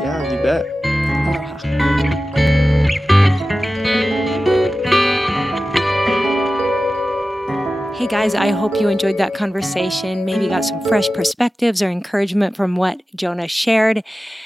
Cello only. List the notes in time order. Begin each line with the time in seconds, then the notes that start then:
1.09 C#3
1.80 C#4
3.22 C#3
3.93 B3
5.35 C#3
6.06 B3
7.48 C#3
8.19 A3
9.62 C#3
10.33 A3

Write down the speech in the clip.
Yeah, you bet. Aloha. Hey guys, I hope you enjoyed that conversation. Maybe got some fresh perspectives or encouragement from what Jonah shared.